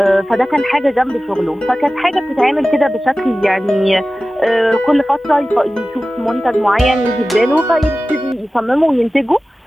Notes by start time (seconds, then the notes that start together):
Already playing: B4 D#5
0.06 F#4
0.32 B4
0.57 B4
1.09 D#4
1.35 G#4
1.61 B4
1.87 D#4
2.13 D#4
2.39 G#4
2.64 D#5
3.17 F#4
3.43 B4
3.69 D#5
3.95 F#4
4.21 F#4
4.47 B4
4.72 B4
5.25 E4
5.50 G#4
5.76 B4
6.02 E4
6.28 E4
6.54 G#4
6.79 B3 D#5 F#5, kick, crash
7.05 D#4 B4
7.31 F#4 B4, clap
7.57 F#5
7.83 B4 D#5, kick
8.09 F#4 F#5